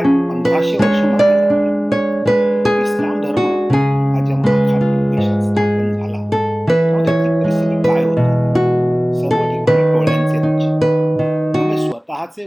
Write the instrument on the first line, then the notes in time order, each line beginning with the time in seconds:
nylon-string guitar
Already playing: F3 F4 G#4
0.04 C#4
0.45 B4
0.79 G#3 D4 G#4 C#5
1.19 D5
1.50 D4
1.92 C#5
2.25 G#3 B4
2.65 G#4
2.99 D4
3.37 F#4
3.70 C#3 G#4
4.44 G#3 B4
4.81 F4
5.17 G#2
5.57 G#4
6.32 A4
6.67 E3 B4
7.07 C#5
7.44 G#3
7.84 B4
8.17 B2
8.55 F#4
9.31 A4
9.67 D#3 B4
10.07 C#5
10.43 D#4
10.81 B4
11.19 D#3
11.54 F#4